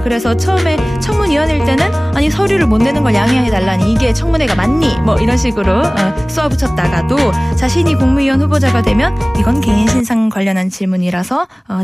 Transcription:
Already playing: kora A#3 D#4 G#4 A#4 D#5
0.10 djembe slap, cabasa
0.24 upright bass F2, djembe slap
0.45 cabasa
0.58 kora F4, clap, cabasa
0.78 upright bass F1, kora A#3, low conga, djembe bass, cabasa
1.11 kora A#4, kick, djembe tone, cabasa
1.26 upright bass F2, kora A#3, cabasa
1.46 djembe bass, cabasa
1.60 kora A#3, djembe tone
1.79 upright bass F2, kora D#5, clap, low conga, cabasa
1.93 kora D#4, cabasa
2.13 kick, djembe slap, djembe tone, cabasa
2.27 upright bass G#1
2.47 djembe slap, cabasa
2.61 kora F#4, kick, cabasa
2.80 kora A#3, djembe slap, low conga, cabasa
2.94 upright bass G#1, djembe slap
3.14 kora A#4, cabasa
3.28 kora A#3, clap, cabasa
3.47 upright bass G#2, djembe bass, cabasa
3.62 kora A#3, djembe slap
3.81 kora D#5, kick, djembe tone, low conga, cabasa
3.96 upright bass G#1, kora D#4, kick, cabasa
4.15 cabasa
4.28 djembe bass
4.48 upright bass G#1, clap, djembe tone, cabasa
4.63 kora F#4, cabasa
4.82 kora A#3, low conga, cabasa
4.96 upright bass D#2
5.15 kora A#4, djembe bass, cabasa
5.30 kora A#3, kick, cabasa
5.49 djembe slap, cabasa
5.64 upright bass D#2, kora A#3, djembe slap
5.84 kora D#5, low conga, cabasa
5.98 kora D#4, clap, cabasa
6.17 upright bass A#1, djembe bass, cabasa
6.50 kick, djembe tone, cabasa
6.65 upright bass D#2, kora F#4, cabasa
6.84 kora A#3, djembe bass, low conga, cabasa
6.99 djembe tone
7.18 upright bass D#2, kora A#4, clap, cabasa
7.33 kora A#3, cabasa
7.51 kick, djembe slap, djembe tone, cabasa
7.66 upright bass F#2, kora A#3
7.86 kora D#5, djembe slap, low conga, cabasa
8.00 kora D#4, kick, cabasa
8.20 djembe slap, cabasa
8.34 upright bass F#2, djembe slap
8.54 cabasa
8.67 kora F#4, clap, cabasa
8.87 upright bass F#1, kora A#3, djembe bass, low conga, cabasa
9.01 djembe slap
9.20 kora A#4, kick, djembe tone, cabasa
9.35 upright bass F#2, kora A#3, kick, cabasa
9.55 cabasa
9.68 kora A#3, djembe bass
9.88 upright bass F#2, kora D#5, clap, djembe tone, low conga, cabasa

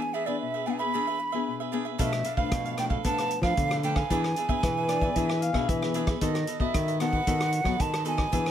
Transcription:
Already playing: nylon-string guitar E3 B3 D4 G#4, flute G#5
0.02 muted cavaquinho stroke
0.14 cavaquinho D4 G#4 B4 E5, flute E5
0.26 nylon-string guitar B3 D4 G#4, cavaquinho G#4 B4 E5, flute D5
0.41 nylon-string guitar B2, flute E5
0.54 cavaquinho G#4 B4 E5
0.66 nylon-string guitar B3 D4 G#4, cavaquinho D4 G#4 B4 E5, flute G#5
0.70 flute F5 G#5
0.79 cavaquinho G#4 B4 E5, flute B5
0.94 nylon-string guitar E3 B3 D4 G#4, cavaquinho D4 G#4 B4 E5
1.07 cavaquinho G#4 B4 E5
1.19 muted cavaquinho stroke
1.32 nylon-string guitar B3 D4 G#4, cavaquinho G#4 B4 E5
1.47 nylon-string guitar B2
1.60 cavaquinho G#4 B4 E5
1.72 nylon-string guitar B3 D4 G#4, cavaquinho D4 G#4 B4 E5
1.85 cavaquinho G#4 B4 E5
1.98 nylon-string guitar B2 F3 A3 D4, cavaquinho D4 A4 B4 F5, flute E5, kick, closed hi-hat
2.13 muted cavaquinho stroke, cross-stick, closed hi-hat
2.24 cavaquinho D4 A4 B4 F5, closed hi-hat
2.37 nylon-string guitar F3 A3 D4, cavaquinho A4 B4 F5, flute F5, kick
2.51 nylon-string guitar B2, kick, cross-stick, closed hi-hat
2.65 cavaquinho A4 B4 F5, closed hi-hat
2.77 nylon-string guitar F3 A3 D4, cavaquinho D4 A4 B4 F5, flute G5, cross-stick, closed hi-hat
2.90 cavaquinho A4 B4 F5, kick
3.04 nylon-string guitar B2 F3 A3 B3 D4, cavaquinho D4 A4 B4 F5, flute A5, kick, closed hi-hat
3.18 cavaquinho A4 B4 F5, cross-stick, closed hi-hat
3.31 muted cavaquinho stroke, closed hi-hat
3.43 nylon-string guitar F3 A3 D4, cavaquinho A4 B4 F5, flute F5, kick, cross-stick
3.57 nylon-string guitar B2 D3, kick, closed hi-hat
3.71 cavaquinho A4 B4 F5, cross-stick, closed hi-hat
3.83 nylon-string guitar F3 A3 D4, cavaquinho D4 A4 B4 F5, flute G5, closed hi-hat
3.96 cavaquinho A4 B4 F5, flute G#5, kick, cross-stick
4.10 nylon-string guitar E3 B3 D4 G#4, cavaquinho D4 G#4 B4 E5, kick, closed hi-hat
4.24 muted cavaquinho stroke, cross-stick
4.36 cavaquinho D4 G#4 B4 E5, closed hi-hat
4.49 nylon-string guitar B3 D4 G#4, cavaquinho G#4 B4 E5, kick
4.63 nylon-string guitar B2 E3, clarinet B4, kick, cross-stick, closed hi-hat
4.77 cavaquinho G#4 B4 E5
4.88 nylon-string guitar B3 D4 G#4, cavaquinho D4 G#4 B4 E5, clarinet D5, cross-stick, closed hi-hat
5.01 cavaquinho G#4 B4 E5, kick
5.15 nylon-string guitar E3 B3 D4 G#4, cavaquinho D4 G#4 B4 E5, clarinet E5, kick, closed hi-hat
5.29 cavaquinho G#4 B4 E5, cross-stick
5.42 clarinet F5, muted cavaquinho stroke, closed hi-hat
5.53 nylon-string guitar B2 B3 D4 G#4, cavaquinho G#4 B4 E5, kick, cross-stick
5.69 nylon-string guitar B2 E3, clarinet E5, kick, closed hi-hat
5.82 cavaquinho G#4 B4 E5, cross-stick
5.94 nylon-string guitar B3 D4 G#4, cavaquinho D4 G#4 B4 E5, closed hi-hat
6.07 cavaquinho G#4 B4 E5, kick, cross-stick, closed hi-hat
6.21 nylon-string guitar D#3 B3 F#4 A4, cavaquinho A4 B4 D#5, flute D#5, kick, closed hi-hat
6.35 muted cavaquinho stroke, cross-stick, closed hi-hat
6.47 cavaquinho A4 B4 D#5, closed hi-hat
6.60 nylon-string guitar B3 F#4 A4, cavaquinho B4 D#5, flute E5, kick
6.74 nylon-string guitar D#3, kick, cross-stick, closed hi-hat
6.88 cavaquinho B4 D#5, closed hi-hat
7.00 nylon-string guitar B3 F#4 A4, cavaquinho A4 B4 D#5, flute F#5, cross-stick, closed hi-hat
7.13 cavaquinho B4 D#5, kick
7.27 nylon-string guitar D#3 B3 F#4 A4, cavaquinho A4 B4 D#5, kick, closed hi-hat
7.40 cavaquinho B4 D#5, cross-stick, closed hi-hat
7.52 muted cavaquinho stroke, closed hi-hat
7.64 nylon-string guitar F#3 B3 F#4 A4, cavaquinho B4 D#5, kick, cross-stick
7.80 nylon-string guitar D#3, flute A5, kick, closed hi-hat
7.93 cavaquinho B4 D#5, cross-stick, closed hi-hat
8.05 nylon-string guitar B3 F#4 A4, cavaquinho A4 B4 D#5, flute G#5, closed hi-hat
8.17 cavaquinho B4 D#5, kick, cross-stick
8.32 nylon-string guitar E3 B3 D4 G#4, cavaquinho D4 G#4 B4 E5, kick, closed hi-hat
8.46 muted cavaquinho stroke, cross-stick

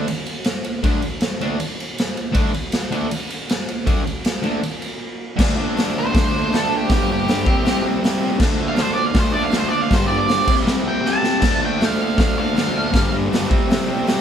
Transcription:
0.08 ride
0.26 ride
0.44 snare, ride
0.64 ride
0.83 distorted electric guitar D3 A3 D4, kick, ride
1.02 ride
1.21 snare, ride
1.41 distorted electric guitar D3 A3 D4, ride
1.60 ride
1.80 ride
1.98 snare, ride
2.17 ride
2.32 distorted electric guitar D3 A3 D4, kick, ride
2.54 ride
2.72 snare, ride
2.91 distorted electric guitar D3 A3 D4, ride
3.11 ride
3.30 ride
3.49 snare, ride
3.68 ride
3.86 distorted electric guitar D3 A3 D4, kick, ride
4.07 ride
4.25 snare, ride
4.42 distorted electric guitar D3 A3 D4, ride
4.63 ride
4.82 ride
5.37 distorted electric guitar D3 A3, kick, snare, crash
5.41 distorted electric guitar D4
5.56 distorted electric guitar D4
5.61 distorted electric guitar A3
5.74 distorted electric guitar D3 A3, open hi-hat
5.79 distorted electric guitar D4, snare
5.99 lead electric guitar C5
6.11 distorted electric guitar D3 A3, kick, open hi-hat
6.16 distorted electric guitar D4, snare
6.31 distorted electric guitar D4
6.36 distorted electric guitar A3
6.51 distorted electric guitar D3 A3, snare, open hi-hat
6.56 distorted electric guitar D4, lead electric guitar A4
6.69 distorted electric guitar D4
6.75 distorted electric guitar A3, lead electric guitar G4
6.89 distorted electric guitar G2 D3, lead electric guitar G4, kick, snare, open hi-hat
6.94 distorted electric guitar G3
7.08 distorted electric guitar G3
7.12 distorted electric guitar D3, lead electric guitar G4
7.28 distorted electric guitar G2 D3, snare, open hi-hat
7.33 distorted electric guitar G3
7.46 distorted electric guitar G3 C4, kick
7.51 distorted electric guitar C3
7.63 distorted electric guitar C3 G3, snare, open hi-hat
7.68 distorted electric guitar C4
7.82 distorted electric guitar C4
7.88 distorted electric guitar G3
8.00 distorted electric guitar C3 G3 C4, open hi-hat
8.05 snare
8.20 distorted electric guitar C4
8.24 distorted electric guitar G3
8.38 distorted electric guitar D3 A3, kick, snare, crash
8.42 distorted electric guitar D4
8.57 distorted electric guitar D4
8.62 distorted electric guitar A3
8.68 lead electric guitar F5
8.76 distorted electric guitar D3 A3, lead electric guitar C5, snare, open hi-hat
8.81 distorted electric guitar D4
8.93 lead electric guitar D5
9.06 lead electric guitar F5
9.12 distorted electric guitar D3 A3, kick, snare, open hi-hat
9.17 distorted electric guitar D4, lead electric guitar C5
9.32 distorted electric guitar D4, lead electric guitar D5
9.37 distorted electric guitar A3
9.43 lead electric guitar F5
9.50 distorted electric guitar D3 A3, snare, open hi-hat
9.55 distorted electric guitar D4, lead electric guitar C5
9.68 distorted electric guitar D4, lead electric guitar D5
9.75 distorted electric guitar A3
9.81 lead electric guitar F5
9.90 distorted electric guitar G2 D3, kick, snare, open hi-hat
9.94 distorted electric guitar G3, lead electric guitar C5
10.07 distorted electric guitar G3, lead electric guitar D5
10.12 distorted electric guitar D3
10.18 lead electric guitar D5
10.25 distorted electric guitar G2 D3, open hi-hat
10.29 distorted electric guitar G3, snare
10.45 distorted electric guitar G3 C4, kick, crash
10.49 distorted electric guitar C3
10.63 distorted electric guitar C3 G3
10.67 distorted electric guitar C4, snare
10.83 distorted electric guitar G3 C4
10.88 lead electric guitar G5
11.01 distorted electric guitar C3 G3
11.06 distorted electric guitar C4, lead electric guitar A5, snare
11.22 distorted electric guitar C4, snare
11.26 distorted electric guitar G3
11.41 distorted electric guitar D3 A3, kick, snare, crash, splash
11.47 distorted electric guitar D4
11.62 distorted electric guitar D4, lead electric guitar G5
11.66 distorted electric guitar A3
11.80 distorted electric guitar D3 A3, snare, open hi-hat
11.84 distorted electric guitar D4, lead electric guitar F5
12.02 lead electric guitar F5
12.17 distorted electric guitar D3 A3, lead electric guitar F5, kick, snare, open hi-hat
12.22 distorted electric guitar D4
12.35 distorted electric guitar D4, lead electric guitar F5
12.41 distorted electric guitar A3
12.54 distorted electric guitar D3 A3 D4, snare, open hi-hat
12.72 distorted electric guitar D4
12.77 distorted electric guitar A3
12.90 distorted electric guitar G2 D3, open hi-hat
12.94 distorted electric guitar G3, kick, snare
13.10 distorted electric guitar G3
13.15 distorted electric guitar D3
13.29 distorted electric guitar G2 D3, open hi-hat
13.34 distorted electric guitar G3, snare
13.47 distorted electric guitar G3 C4, kick
13.52 distorted electric guitar C3
13.67 distorted electric guitar C3 G3, open hi-hat
13.72 distorted electric guitar C4, snare
13.85 distorted electric guitar C4
13.90 distorted electric guitar G3
14.04 distorted electric guitar C3 G3, open hi-hat
14.09 distorted electric guitar C4, snare

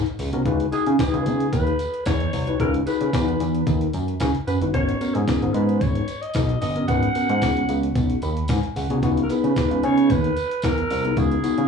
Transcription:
0.06 closed hi-hat
0.19 analog synth bass C#2, open hi-hat, tambourine
0.33 analog synth bass C2, tine electric piano B3 C#4 F#4 A#4, closed hi-hat
0.46 analog synth bass C#2, tine electric piano D#4 E4 F#4 B4, kick, closed hi-hat
0.60 closed hi-hat
0.72 tine electric piano D#4 E4 F#4 G#4, alto saxophone G#4, closed hi-hat, tambourine
0.86 analog synth bass C#3, closed hi-hat
0.99 tine electric piano D#4 E4 F#4 A#4, alto saxophone G#4, kick, snare, closed hi-hat, tambourine
1.06 tine electric piano B4
1.14 analog synth bass C#2, closed hi-hat
1.26 analog synth bass C#3, closed hi-hat, tambourine
1.40 closed hi-hat
1.52 analog synth bass D#2, alto saxophone B4, kick, closed hi-hat, tambourine
1.67 closed hi-hat
1.79 closed hi-hat, tambourine
1.94 closed hi-hat
2.06 analog synth bass E2, alto saxophone C#5, kick, snare, closed hi-hat, tambourine
2.20 closed hi-hat
2.33 analog synth bass C2, open hi-hat, tambourine
2.47 tine electric piano D#4 E4 F#4 B4, closed hi-hat
2.59 analog synth bass C#2, tine electric piano D#4 E4 F#4 B4, alto saxophone A#4, kick, closed hi-hat
2.74 closed hi-hat
2.86 tine electric piano D#4 E4 F#4 G#4, alto saxophone B4, closed hi-hat, tambourine
3.01 analog synth bass C#3, closed hi-hat
3.13 analog synth bass E2, tine electric piano D#4 E4 F#4 B4, kick, snare, closed hi-hat, tambourine
3.28 closed hi-hat
3.40 analog synth bass E2, closed hi-hat, tambourine
3.55 closed hi-hat
3.67 analog synth bass D#2, kick, closed hi-hat, tambourine
3.81 closed hi-hat
3.93 analog synth bass F#2, closed hi-hat, tambourine
4.08 closed hi-hat
4.20 analog synth bass C#3, kick, snare, closed hi-hat, tambourine
4.35 closed hi-hat
4.47 analog synth bass F#2, alto saxophone B4, closed hi-hat, tambourine
4.61 analog synth bass G1, tine electric piano D#4 E4 F#4 B4, closed hi-hat
4.74 analog synth bass G#1, tine electric piano B3 C#4 F#4 A#4, alto saxophone C#5, kick, closed hi-hat
4.89 closed hi-hat
5.01 tine electric piano B3 C#4 F#4 A#4, closed hi-hat, tambourine
5.14 analog synth bass G#2, alto saxophone G#4, closed hi-hat
5.27 tine electric piano B3 C#4 F#4 A#4, kick, snare, closed hi-hat, tambourine
5.42 analog synth bass G#1, closed hi-hat
5.54 analog synth bass G#2, alto saxophone B4, closed hi-hat
5.69 closed hi-hat
5.81 analog synth bass G#1, alto saxophone C#5, kick, closed hi-hat, tambourine
5.95 closed hi-hat
6.08 closed hi-hat, tambourine
6.22 alto saxophone D#5, closed hi-hat
6.34 analog synth bass B1, kick, snare, closed hi-hat, tambourine
6.49 closed hi-hat
6.61 analog synth bass G1, alto saxophone D#5, open hi-hat, tambourine
6.76 tine electric piano B3 C#4 F#4 A#4, closed hi-hat
6.88 analog synth bass G#1, tine electric piano B3 C#4 F#4 B4, alto saxophone F#5, kick, closed hi-hat, tambourine
7.03 closed hi-hat
7.15 tine electric piano B3 C#4 F#4 A#4, closed hi-hat, tambourine
7.29 analog synth bass G#2, closed hi-hat
7.42 analog synth bass C#2, tine electric piano B3 C#4 F#4 C#5, kick, snare, closed hi-hat, tambourine
7.57 closed hi-hat
7.69 analog synth bass C#2, closed hi-hat, tambourine
7.83 closed hi-hat
7.95 analog synth bass B1, kick, closed hi-hat, tambourine
8.10 closed hi-hat
8.22 analog synth bass D#2, tine electric piano B5, closed hi-hat, tambourine
8.37 closed hi-hat
8.48 analog synth bass G#2, tine electric piano G#5, kick, snare, closed hi-hat, tambourine
8.63 closed hi-hat
8.76 analog synth bass C#2, tine electric piano F#5, open hi-hat, tambourine
8.90 analog synth bass C2, tine electric piano B3 C#4 F#4 G#4, closed hi-hat
9.02 analog synth bass C#2, tine electric piano B3 D#4 E4 F#4, kick, closed hi-hat, tambourine
9.17 closed hi-hat
9.23 alto saxophone A#4
9.29 tine electric piano B3 D#4 E4 G#4, alto saxophone B4, closed hi-hat, tambourine
9.44 analog synth bass C#3, closed hi-hat
9.56 tine electric piano B3 D#4 E4 G#4, kick, snare, closed hi-hat, tambourine
9.71 analog synth bass C#2, closed hi-hat
9.83 analog synth bass C#3, alto saxophone C#5, closed hi-hat
9.98 closed hi-hat
10.10 analog synth bass D#2, alto saxophone B4, kick, closed hi-hat, tambourine
10.24 closed hi-hat
10.37 closed hi-hat, tambourine
10.51 closed hi-hat
10.62 analog synth bass E2, alto saxophone A#4, kick, snare, closed hi-hat, tambourine
10.78 closed hi-hat
10.90 analog synth bass C2, open hi-hat, tambourine
11.05 tine electric piano B3 D#4 E4 G#4, closed hi-hat
11.16 analog synth bass C#2, tine electric piano B3 D#4 E4 F#4, alto saxophone G#4, kick, closed hi-hat, tambourine
11.32 closed hi-hat
11.43 tine electric piano B3 D#4 E4 F#4, closed hi-hat, tambourine
11.58 analog synth bass C#3, closed hi-hat

